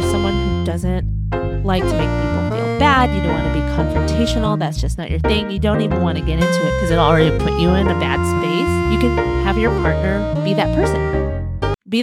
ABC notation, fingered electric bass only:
X:1
M:4/4
L:1/16
Q:"Swing" 1/4=122
K:Bbdor
V:1 name="Fingered electric bass" clef=bass
F,,,2 C,,2 F,,2 C,,2 A,,,3 G,,, G,,,2 A,,,2 | B,,,2 F,,2 B,,2 F,,2 =D,,3 C,, C,,2 D,,2 | E,,2 B,,,2 E,2 B,,,2 z E,, D,, E,, z E,, E,2 | F,,2 C,,2 F,2 C,,2 A,,,3 G,,, D,,2 E,,2 |
F,,2 F,,2 F,2 F,,2 =D,,3 C,, C,,2 D,,2 | E,,2 B,,,2 E,2 B,,,2 E,,2 D,,2 F,,,2 G,,,2 |]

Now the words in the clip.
someone who doesn't like to make people feel bad, you don't want to be confrontational, that's just not your thing. You don't even want to get into it because it'll already put you in a bad space. You can have your partner be that person. Be